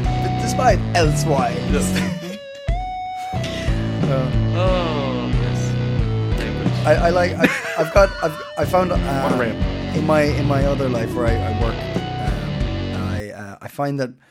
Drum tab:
CC |x---------------|----------------|----------------|----------------|
RD |----------------|----------------|----------------|----------------|
HH |----o---o---o---|o---o---o---o---|o---o---o---o---|o---o---o-------|
SD |--------o--o----|--------o-------|--------o--o----|--------o--oo---|
T2 |----------------|----------------|----------------|--------------o-|
FT |----------------|----------------|----------------|---------------o|
BD |o---o-o---o-----|o-----o---o-o---|o---o-o---o-----|o-----o---o-----|

CC |----------------|
RD |x-x-x-x-x-x-x-x-|
HH |----------------|
SD |---o----o-------|
T2 |----------------|
FT |----------------|
BD |o---o-o---o-o---|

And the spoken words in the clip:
But despite elsewise. Yes. Uh, Oh, yes. Language. I, I like. I, I've got. I've. I found. Um, What a ramble. In my in my other life where I, I work, um, I uh, I find that